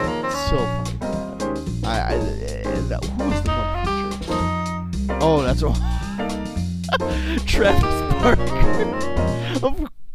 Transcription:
Already playing: F3 A#3 D#4 G#4 C#5
0.02 D#2, open hi-hat
0.07 A#3
0.23 C4
0.31 C#4, closed hi-hat
0.46 A#2
0.58 A#1, open hi-hat
0.85 cross-stick, closed hi-hat
1.01 G3 C4 F4 A#4 D#5, muted upright bass stroke, open hi-hat
1.12 D#2, open hi-hat
1.39 D#3 G#3 C#4 G4 C5, closed hi-hat
1.55 open hi-hat
1.66 A#1, open hi-hat
1.83 snare
1.94 cross-stick, closed hi-hat
2.09 F3 A#3 D#4 G#4 C#5, open hi-hat
2.20 G#1, open hi-hat
2.48 closed hi-hat
2.64 D#3 G#3 C#4 G4 C5, open hi-hat
2.75 A#1, open hi-hat
3.02 C2, cross-stick, closed hi-hat
3.19 G3 C4 F4 A#4 D5, open hi-hat
3.29 F1 D4, open hi-hat
3.46 D#4, kick, ride
3.75 F4
3.84 C2 G4, open hi-hat
4.11 cross-stick, closed hi-hat
4.21 D2, snare
4.27 D#2 F3 A#3 D#4 A4 C5, snare, open hi-hat
4.38 F2, open hi-hat
4.66 closed hi-hat
4.93 C2, open hi-hat
5.09 G3 C4 F4 A#4 D5
5.20 cross-stick, closed hi-hat
5.37 snare, open hi-hat
5.47 A#1, open hi-hat
5.74 closed hi-hat
5.91 open hi-hat
6.01 C2, open hi-hat
6.18 A#3 D#4 A4 D5 F5
6.29 cross-stick, closed hi-hat
6.44 C3, open hi-hat
6.56 F2, open hi-hat
6.83 closed hi-hat
6.99 F3 A#3 D#4 A4 C5, open hi-hat
7.10 C2, open hi-hat
7.37 cross-stick, closed hi-hat
7.53 F3 A#3 D#4 G#4 C#5, open hi-hat
7.64 D#2 C#3 F4, open hi-hat
7.81 D#3 G4, kick, ride
8.09 C#3 F4
8.19 A#1 C3 D#4, open hi-hat
8.37 A#2 C#4
8.46 C3 D#4, cross-stick, closed hi-hat
8.62 G#2 F3 A#3 C4 D#4 G#4 C#5, open hi-hat
8.73 D#2 F2, open hi-hat
8.77 A#3
8.93 G#2 C4
9.00 A#2 C#4, closed hi-hat
9.16 E2 G3 C4 F4 A#4 D#5, open hi-hat
9.27 A#2, open hi-hat
9.54 cross-stick, closed hi-hat

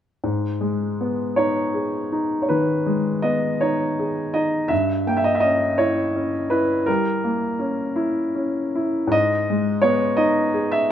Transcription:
0.24 G#2
0.61 G#3
1.01 B3
1.36 D#4 C#5
1.74 G#4
2.12 D#4
2.42 C#5
2.49 D#3 B4
2.86 G#3
3.22 B3 D#5
3.61 D#4 C#5
3.99 G#4
4.34 D#4 D#5
4.68 G2 E5
5.07 A#3 G5
5.17 E5
5.24 D#5
5.35 E5
5.40 C#4 D#5
5.78 E4 C#5
6.16 C#4
6.50 E4 B4
6.86 G3 A#4
7.24 A#3
7.59 C#4
7.96 E4
8.35 C#4
8.75 E4
9.07 G#2
9.12 D#5
9.50 G#3
9.82 B3 C#5
10.17 D#4 D#5
10.54 G#4
10.72 E5

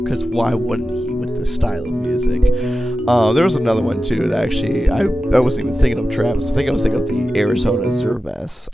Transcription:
Already playing: E2
0.13 E4
0.32 B2 B3
0.51 F#4
0.69 E2 B3
0.89 F#4
1.08 B2 B3
1.28 G#4
1.47 E2 B3
1.67 G#4
1.85 B2 B3
2.04 F#4
2.23 F#2 B3
2.42 B4
2.61 B2 B3
2.80 F#4
2.99 F#2 D#4
3.17 F#4
3.36 B2 B3
3.55 A4
3.73 F#2 B3
3.93 G#4
4.11 E3 B3
4.30 A4
4.49 A2 C#4
4.67 G#4
4.86 E2 C#4
5.06 A4
5.22 A2 C#4
5.42 G#4
5.61 E2 C#4
5.79 A4
5.98 A2 C#4
6.17 G#4
6.35 E2 C#4
6.55 A4
6.72 A2 C#4
6.91 G#4
7.10 B2 B3
7.28 F#4
7.47 F#2 B3
7.66 B4
7.84 B2 B3
8.03 F#4

